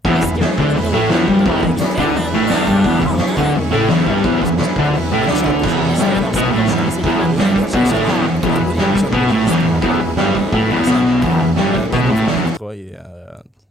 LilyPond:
<<
  \new Staff \with { instrumentName = "Transistor combo organ" } { \time 4/4 \key e \major \tempo 4 = 172 <e' gis' b'>4 <e' gis' cis''>4 <e' gis' b'>4 <e' gis' b'>4 | <e' gis' b'>4 <e' gis' b'>4 <e' gis' b'>4 <e' gis' cis''>4 | <e' gis' b'>4 <e' gis' cis''>4 <e' gis' cis''>4 <e' gis' b'>4 | <e' gis' b'>4 <e' gis' b'>4 <e' gis' b'>4 <e' gis' b'>4 |
\key e \mixolydian <e' gis' b'>4 <e' gis' b'>4 <e' gis' b'>4 <e' gis' b'>4 | <e' gis' b'>4 <e' gis' d''>4 <e' gis' d''>4 <e' gis' cis''>4 | <e' gis' b'>4 <e' gis' b'>4 <e' gis' b'>4 <e' gis' b'>4 | <e' gis' b'>4 <e' gis' b'>4 <e' gis' b'>4 <e' gis' b'>4 |
<e' gis' b'>4 <e' gis' d''>4 <e' gis' b'>4 <e' gis' cis''>4 | }
  \new Staff \with { instrumentName = "Distorted electric guitar" } { \clef bass \time 4/4 \key e \major <e, e>8 e,8 r8 <d d'>8 e,8 <a, a>8 <e, e>8 <g, g>8 | <e, e>8 e,8 r8 <d d'>8 e,8 <a, a>8 <e, e>8 <g, g>8 | <e, e>8 e,8 r8 <d d'>8 e,8 <a, a>8 <e, e>8 <g, g>8 | <e, e>8 e,8 r8 <d d'>8 e,8 <a, a>8 <d d'>4 |
\key e \mixolydian <e, e>8 e,8 <g, g>8 r8 <b, b>8 <a, a>8 <e, e>8 e,8 | <e, e>8 e,8 <g, g>8 r8 <b, b>8 <a, a>8 <e, e>8 e,8 | <e, e>8 e,8 <g, g>8 r8 <b, b>8 <a, a>8 <e, e>8 e,8 | <e, e>8 e,8 <g, g>8 r8 <a, a>8 <e, e>8 <b, b>4 |
<e, e>8 e,8 <g, g>8 r8 <b, b>8 <a, a>8 <e, e>8 e,8 | }
  \new Staff \with { instrumentName = "Fingered electric bass" } { \clef bass \time 4/4 \key e \major e,,8 e,,8 r8 d,8 e,,8 a,,8 e,,8 g,,8 | e,,8 e,,8 r8 d,8 e,,8 a,,8 e,,8 g,,8 | e,,8 e,,8 r8 d,8 e,,8 a,,8 e,,8 g,,8 | e,,8 e,,8 r8 d,8 e,,8 a,,8 d,4 |
\key e \mixolydian e,,8 e,,8 g,,8 r8 b,,8 a,,8 e,,8 e,,8 | e,,8 e,,8 g,,8 r8 b,,8 a,,8 e,,8 e,,8 | e,,8 e,,8 g,,8 r8 b,,8 a,,8 e,,8 e,,8 | e,,8 e,,8 g,,8 r8 a,,8 e,,8 b,,4 |
e,,8 e,,8 g,,8 r8 b,,8 a,,8 e,,8 e,,8 | }
  \new DrumStaff \with { instrumentName = "Drums" } \drummode { \time 4/4 <hho bd>8 bd8 <hho sn>8 bd8 hho4 <hho sn>8 bd8 | <hho bd>8 bd8 <hho sn>8 bd8 hho4 <hho sn>8 bd8 | <hho bd>8 bd8 <hho sn>8 bd8 hho4 <hho sn>8 bd16 sn16 | <hho bd>8 bd8 <hho sn>8 bd8 hho4 <hho sn>8 bd8 |
<cymc bd>8 hho8 <hho sn>8 <hho bd>16 sn16 <hho bd>8 hho8 <hho sn>8 hho8 | <hho bd>8 hho8 <hho sn>8 <hho bd>8 <hho bd>8 hho8 <hho sn>8 hho8 | <hho bd>8 hho8 <hho sn>8 <hho bd>16 sn16 <hho bd>8 hho8 <hho sn>8 hho8 | <hho bd>8 hho8 <hho sn>8 <hho bd>8 <hho bd>8 hho8 <hho sn>8 sn8 |
<hho bd>8 hho8 <hho sn>8 <hho bd>8 <hho bd>8 hho8 <hho sn>8 hho8 | }
>>